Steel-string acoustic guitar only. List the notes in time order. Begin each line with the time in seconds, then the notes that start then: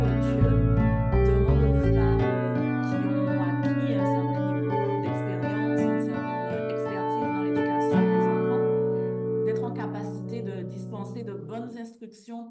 Already playing: B2 C#4
0.05 A3
0.41 C#4
0.77 A3
1.12 G4
1.48 C#4
1.83 G4
2.19 B2
2.55 D4
2.91 C#4
3.27 D4
3.63 C#4
3.99 A4
4.34 D4
4.70 A4
5.06 B2
5.42 D4
5.78 A3
6.14 D4
6.50 A3
6.85 A4
7.21 D4
7.56 A4
7.91 B2 F#3 A3
7.96 D4 A4